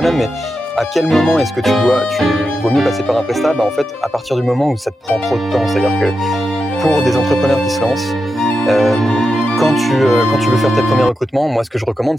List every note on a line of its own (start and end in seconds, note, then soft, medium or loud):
0.01 0.44 D2 medium
0.01 0.27 C4 soft
0.01 0.27 G#4 soft
0.01 0.45 F5 medium
0.44 0.58 D#5 medium
0.56 0.85 D5 medium
0.84 1.12 G#5 medium
1.10 1.53 G2 medium
1.10 1.35 B3 medium
1.10 1.36 F4 medium
1.10 1.24 F5 medium
1.25 1.37 G#5 medium
1.38 1.46 G5 medium
1.64 2.08 G#2 medium
1.64 1.90 C4 medium
1.64 1.90 G#4 medium
1.64 2.23 D#5 loud
2.19 2.64 F2 medium
2.19 2.45 D4 medium
2.19 2.45 G#4 medium
2.19 2.47 D5 medium
2.48 2.61 G#5 medium
2.62 2.78 G5 medium
2.75 3.21 G2 medium
2.75 3.02 D4 medium
2.75 3.02 G4 soft
2.75 2.93 F5 medium
2.91 3.07 D5 medium
3.06 3.23 D#5 medium
3.21 3.35 D5 medium
3.32 3.80 C3 medium
3.32 3.61 D#4 soft
3.32 3.60 G4 soft
3.36 3.96 D5 medium
3.94 4.80 C5 soft
5.05 6.74 G2 medium
5.05 6.14 D4 medium
5.05 6.14 A#4 medium
5.05 5.13 G5 medium
5.22 5.30 F5 medium
5.51 5.56 D#5 medium
5.64 5.77 F5 medium
5.77 6.04 G5 medium
6.06 6.11 A5 medium
6.17 6.72 D4 medium
6.17 6.72 A#4 medium
6.17 6.34 A#5 medium
6.33 6.62 F5 medium
6.61 6.75 G5 medium
6.73 7.83 F#2 medium
6.73 7.80 D4 medium
6.73 7.84 C5 medium
6.73 7.13 A5 loud
7.13 8.07 A5 medium
7.82 8.36 G2 medium
7.82 8.36 D4 medium
7.82 8.37 A#4 medium
8.37 9.98 A#2 medium
8.37 9.44 D4 medium
8.37 9.45 F4 medium
8.37 8.52 A#5 medium
8.50 8.81 A5 medium
8.79 8.92 G5 medium
8.93 8.98 A5 medium
9.07 9.35 A#5 medium
9.34 9.49 C6 medium
9.46 10.00 D4 medium
9.46 10.00 F4 medium
9.46 9.61 D6 medium
9.61 9.90 A5 medium
9.89 10.02 A#5 medium
10.01 11.09 A2 medium
10.01 11.09 D#4 medium
10.01 11.07 F4 medium
10.01 10.42 C6 loud
10.44 11.09 C6 medium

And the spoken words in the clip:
même, mais à quel moment est-ce que tu dois, tu, il vaut mieux passer par un prestat? Bah, En fait, à partir du moment où ça te prend trop de temps, c'est-à-dire que pour des entrepreneurs qui se lancent, euh, quand, tu, euh, quand tu veux faire tes premiers recrutements, moi, ce que je recommande,